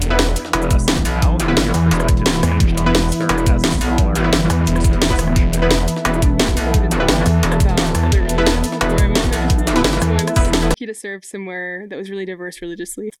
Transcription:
Already playing: E1 E3 B3 E4 B4
0.02 closed hi-hat, shaker
0.08 B3 E4 B4 B5
0.19 snare, closed hi-hat
0.23 E5
0.36 closed hi-hat, open hi-hat, shaker
0.45 snare
0.53 E1 B3 E4 B4, closed hi-hat
0.62 shaker
0.71 kick, closed hi-hat, shaker
0.88 snare, closed hi-hat
0.96 kick, snare, shaker
1.05 B1, open hi-hat, shaker
1.22 kick, closed hi-hat
1.40 closed hi-hat, shaker
1.48 B3 E4 B4
1.57 G1, snare, closed hi-hat
1.74 E2, closed hi-hat, open hi-hat, shaker
1.91 E1, closed hi-hat
2.00 cross-stick, shaker
2.08 kick, closed hi-hat, shaker
2.17 closed hi-hat
2.26 snare, closed hi-hat
2.34 snare, shaker
2.43 E2, cross-stick, closed hi-hat, open hi-hat, shaker
2.52 cross-stick
2.60 E1, kick, closed hi-hat
2.77 closed hi-hat, shaker
2.86 B3 E4 B4
2.95 snare, closed hi-hat
3.12 closed hi-hat, open hi-hat, shaker
3.21 snare
3.29 E1 B3 E4 B4, closed hi-hat
3.38 shaker
3.46 kick, closed hi-hat, shaker
3.64 snare, closed hi-hat
3.72 kick, snare, shaker
3.81 B1, open hi-hat, shaker
3.98 kick, closed hi-hat
4.15 closed hi-hat, shaker
4.24 B3 E4 B4
4.33 G1, snare, closed hi-hat
4.50 E2, cross-stick, closed hi-hat, open hi-hat, shaker
4.67 E1, closed hi-hat
4.76 cross-stick, shaker
4.84 kick, closed hi-hat, shaker
4.93 closed hi-hat
5.02 snare, closed hi-hat
5.10 B3 E4 B4, kick, snare, shaker
5.15 D#1, cross-stick, closed hi-hat, open hi-hat, shaker
5.28 cross-stick
5.36 E1 A4, kick, closed hi-hat
5.53 closed hi-hat, shaker
5.60 B3 E4 B4 A5
5.71 snare, closed hi-hat
5.88 closed hi-hat, open hi-hat, shaker
5.96 snare
6.05 E1 B3 E4 B4, closed hi-hat
6.14 shaker
6.22 kick, closed hi-hat, shaker
6.39 snare, closed hi-hat
6.48 kick, snare, shaker
6.57 B1, open hi-hat, shaker
6.74 kick, closed hi-hat
6.91 closed hi-hat, shaker
7.00 B3 E4 B4
7.08 G1, snare, closed hi-hat
7.26 E2, closed hi-hat, open hi-hat, shaker
7.43 E1, closed hi-hat
7.52 cross-stick, shaker
7.60 kick, closed hi-hat, shaker
7.69 closed hi-hat
7.77 snare, closed hi-hat
7.86 snare, shaker
7.95 E2, cross-stick, closed hi-hat, open hi-hat, shaker
8.03 cross-stick
8.12 E1, kick, closed hi-hat
8.29 closed hi-hat, shaker
8.38 B3 E4 B4
8.46 snare, closed hi-hat
8.64 closed hi-hat, open hi-hat, shaker
8.72 snare
8.81 E1 B3 E4 B4, closed hi-hat
8.90 shaker
8.98 kick, closed hi-hat, shaker
9.15 snare, closed hi-hat
9.24 kick, snare, shaker
9.33 B1, open hi-hat, shaker
9.50 kick, closed hi-hat
9.59 shaker
9.67 snare, closed hi-hat, shaker
9.76 B3 E4 B4, snare, closed hi-hat
9.84 G1, snare, closed hi-hat
9.93 snare, closed hi-hat
10.02 E2, cross-stick, closed hi-hat, open hi-hat, shaker
10.19 closed hi-hat, swell
10.28 cross-stick, closed hi-hat, shaker
10.36 E1 B3 E4 B4, kick, closed hi-hat, shaker
10.45 closed hi-hat
10.53 snare, closed hi-hat
10.62 B3 E4 B4, shaker
10.71 cross-stick, snare, closed hi-hat, open hi-hat, shaker

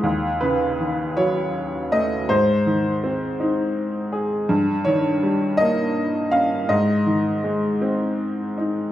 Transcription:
0.03 D#2
0.41 C#3 B4
0.80 D#3
1.17 F#3 C#5
1.92 A3 D#5
2.29 G#2 C5
2.66 D#3
3.04 C4
3.40 D#4
4.12 G#4
4.49 G2
4.85 D#3 C#5
5.23 G3
5.57 A#3 D#5
6.31 C#4 F5
6.69 G#2 D#5
7.06 D#3
7.44 G#3
7.82 C4
8.58 D#4

